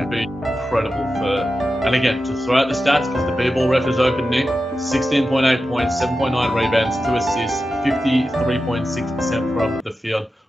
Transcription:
0.00 0.50 D3 medium
0.00 0.50 G3 medium
0.00 0.50 B3 medium
0.42 3.10 C2 medium
0.42 0.92 E5 loud
0.71 1.07 G2 medium
0.91 1.29 C3 medium
0.91 1.15 F5 loud
1.15 1.52 G3 medium
1.15 1.38 G5 medium
1.37 1.75 C4 medium
1.37 1.60 F5 loud
1.60 1.97 G3 medium
1.60 1.83 D5 loud
1.82 2.20 G4 medium
1.82 2.72 E5 loud
2.07 2.42 C4 medium
2.28 2.64 G4 medium
2.51 2.86 C4 medium
2.71 3.08 G3 medium
2.71 2.94 D5 medium
2.94 3.17 C3 medium
2.94 3.16 B4 medium
3.15 5.75 F2 medium
3.15 3.61 C5 loud
3.40 3.75 F3 medium
3.60 3.97 C3 medium
3.60 3.83 D5 medium
3.84 4.19 A3 medium
3.84 4.06 C5 medium
4.05 4.41 C4 medium
4.05 4.49 B4 medium
4.29 4.63 A3 medium
4.47 4.84 A4 medium
4.47 4.91 D5 loud
4.72 5.06 C4 medium
4.91 5.28 A4 medium
4.91 5.78 C5 medium
5.16 5.49 C4 medium
5.38 5.71 A3 medium
5.60 5.80 C3 medium
5.79 8.31 F2 medium
5.79 6.00 F5 loud
6.00 6.35 B2 medium
6.00 6.21 A5 loud
6.20 6.56 D3 medium
6.20 6.42 G5 medium
6.43 6.78 G3 medium
6.43 6.64 B5 loud
6.63 6.99 B3 medium
6.63 6.85 A5 loud
6.85 7.20 D4 medium
6.85 7.07 G5 loud
7.05 7.41 G4 medium
7.05 7.27 F5 loud
7.27 7.62 B4 medium
7.27 7.49 A5 loud
7.49 7.84 G4 medium
7.49 7.70 G5 loud
7.71 8.05 D4 medium
7.71 7.92 F5 medium
7.90 8.26 B3 medium
7.90 8.34 E5 loud
8.13 8.34 D3 medium
8.34 9.80 E2 medium
8.34 9.20 D5 loud
8.56 8.90 C3 medium
8.78 9.12 E3 medium
8.99 9.33 G3 medium
9.19 9.54 C4 medium
9.19 9.61 C5 medium
9.42 9.75 E4 medium
9.59 9.80 G4 medium
9.59 9.80 E5 loud

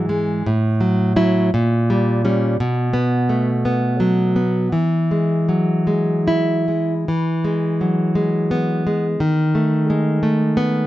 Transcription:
0.00 0.42 G#2 medium
0.00 0.46 E3 medium
0.09 0.46 G#3 medium
0.46 1.51 A2 medium
0.81 1.15 F#3 medium
1.16 1.50 F#3 medium
1.16 1.50 E4 medium
1.54 2.57 A#2 medium
1.90 2.24 G3 medium
2.25 2.56 G3 medium
2.25 2.56 C#4 medium
2.60 4.70 B2 medium
2.94 3.50 B3 medium
3.29 4.37 A3 medium
3.65 4.35 B3 medium
4.00 4.72 F#3 medium
4.36 4.74 B3 medium
4.72 7.04 E3 medium
5.11 5.86 G#3 soft
5.49 6.69 F#3 soft
5.87 6.67 G#3 medium
6.28 6.93 E4 medium
6.68 7.08 G#3 soft
7.08 9.15 E3 medium
7.45 8.14 G#3 medium
7.81 8.86 F#3 medium
8.15 8.85 G#3 medium
8.51 9.06 B3 medium
8.87 9.20 G#3 medium
9.20 10.86 D#3 medium
9.55 10.22 A3 medium
9.90 10.86 G#3 medium
10.23 10.86 A3 medium
10.57 10.86 B3 medium

